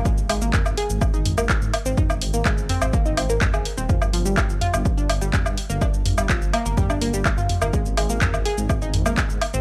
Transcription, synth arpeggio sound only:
\new Staff \with { instrumentName = "Synth arpeggio sound" } { \time 4/4 \key aes \lydian \tempo 4 = 125 <aes aes'>16 r16 <aes aes'>16 <bes bes'>16 <bes' bes''>16 r16 <aes' aes''>16 r8 <ees' ees''>16 r16 <bes bes'>16 r8. <c' c''>16 | <ees' ees''>16 r8 <bes bes'>16 <aes aes'>16 r16 <c' c''>16 <c' c''>16 <bes bes'>16 <ees' ees''>16 <c' c''>16 <bes bes'>16 r16 <aes' aes''>16 r16 <c' c''>16 | <f f'>16 r16 <f f'>16 <g g'>16 <g' g''>16 r16 <f' f''>16 r8 <d' d''>16 r16 <g g'>16 r8. <bes bes'>16 | <d' d''>16 r8 <g g'>16 <f f'>16 r16 <bes bes'>16 <bes bes'>16 <g g'>16 <d' d''>16 <bes bes'>16 <g g'>16 r16 <f' f''>16 r16 <bes bes'>16 |
<aes aes'>16 r16 <aes aes'>16 <bes bes'>16 <bes' bes''>16 r16 <aes' aes''>16 r8 <ees' ees''>16 r16 <bes bes'>16 r8. <c' c''>16 | }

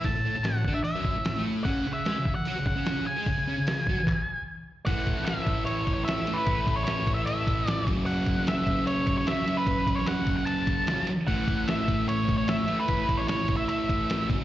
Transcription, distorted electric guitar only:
\new Staff \with { instrumentName = "Distorted electric guitar" } { \clef bass \time 4/4 \key a \major \tempo 4 = 149 a,16 a,16 <a, a>16 a,16 a,8 <d d'>16 r8 <fis, fis>8 a,8 <a, a>8. | <cis cis'>8 cis8 <gis gis'>16 cis8 r16 <fis fis'>16 cis16 cis16 <cis cis'>8. cis16 <gis gis'>16 | cis16 cis16 <cis cis'>16 cis16 cis8 <fis fis'>16 r2 r16 | <a, e a>2.~ <a, e a>8 <a, e a>8 |
<a, e a>2.~ <a, e a>8 <fis, cis fis>8~ | <fis, cis fis>2. <fis, cis fis>8 <fis, cis fis>8~ | <fis, cis fis>2. <fis, cis fis>8 r8 | <a, e a>2.~ <a, e a>8 <a, e a>8 |
<a, e a>2.~ <a, e a>8 <fis, cis fis>8 | }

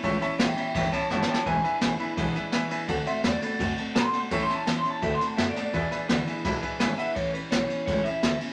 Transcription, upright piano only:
\new Staff \with { instrumentName = "Upright piano" } { \time 4/4 \key e \dorian \tempo 4 = 168 <cis'' e'' a''>8 <cis'' e'' a''>8 <e'' a''>8 <cis'' e'' a''>8 <cis'' e'' a''>8 <cis'' e'' b''>8 <cis'' e'' fis''>8 <cis'' e'' g''>8 | <b' e'' gis''>8 <b' e'' gis''>8 <b' e'' gis''>8 <b' e'' b''>8 <b' e'' gis''>8 <b' e'' gis''>8 <b' e'' gis''>8 <b' e'' gis''>8 | <d'' fis'' a''>8 <d'' fis'' c'''>8 <d'' fis'' b''>8 <d'' fis'' b''>8 <d'' fis'' a''>8 <d'' fis'' a''>8 <d'' fis'' b''>8 <d'' fis'' a''>8 | <cis'' e'' a''>8 <cis'' e'' a''>8 <cis'' e'' a''>8 <cis'' e'' a''>8 <d'' fis'' a''>8 <d'' fis'' b''>8 <d'' fis'' a''>8 <d'' fis'' a''>8 |
<b' e'' gis''>8 <b' e'' gis''>8 <b' e'' fis''>8 <b' e'' gis''>8 <b' e'' b''>8 <b' e'' gis''>8 <b' e'' gis''>8 <b' e'' fis''>8 | r1 | }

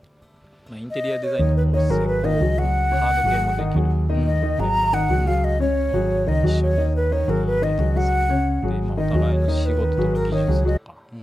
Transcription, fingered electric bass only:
\new Staff \with { instrumentName = "Fingered electric bass" } { \clef bass \time 4/4 \key aes \dorian \tempo 4 = 178 r1 | ees,4. aes,,4. des,4~ | des,4. aes,,4. ees,4~ | ees,4. aes,,4. des,4~ |
des,4. aes,,4 des,8 ees,4~ | ees,4. aes,,4. des,4~ | des,4. aes,,4. ees,4~ | ees,4. aes,,4. des,4 | }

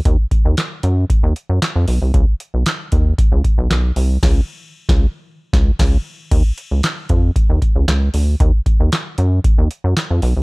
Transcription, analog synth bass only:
\new Staff \with { instrumentName = "Analog synth bass" } { \clef bass \time 4/4 \key ees \dorian \tempo 4 = 115 ees,16 r8 ees,16 r8 ges,8 r16 ees,16 r16 ges,16 r16 f,16 ces,16 c,16 | des,16 r8 ces,16 r8 ees,8 r16 des,16 r16 ces,16 ces,8 c,8 | des,8 r8. des,8 r8. des,8 des,8 r8 | ees,16 r8 des,16 r8 f,8 r16 ees,16 r16 des,16 des,8 d,8 |
ees,16 r8 ees,16 r8 ges,8 r16 ees,16 r16 ges,16 r16 f,16 ces,16 c,16 | }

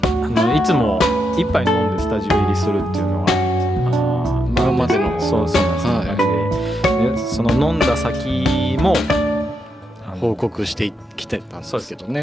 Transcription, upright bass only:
\new Staff \with { instrumentName = "Upright bass" } { \clef bass \time 7/8 \key d \lydian \tempo 4 = 93 d,8 r16 d,8. d,8. fis,8. d,8 | fis,8 r16 fis,8. fis,8. b,8. b,,8 | e,8 r16 e,8. e,8. gis,8. a,,8 | d,8 r16 d,8. d,8. fis,8. d,8 |
d,8 r2. | }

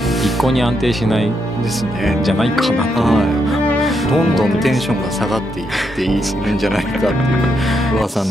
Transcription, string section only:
\new Staff \with { instrumentName = "String section" } { \time 4/4 \key g \minor \tempo 4 = 119 <bes f' g'>2 <bes d' aes'>2 | <d' g'>2 <d' fis' a'>2 | <g g' a'>1 | <d' g' bes'>2 <c' ees' bes'>2 | }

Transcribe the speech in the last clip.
い一向に安定しないですねじゃないかなと。はいどんどんテンションが下がっていっているんじゃないかっていう噂の。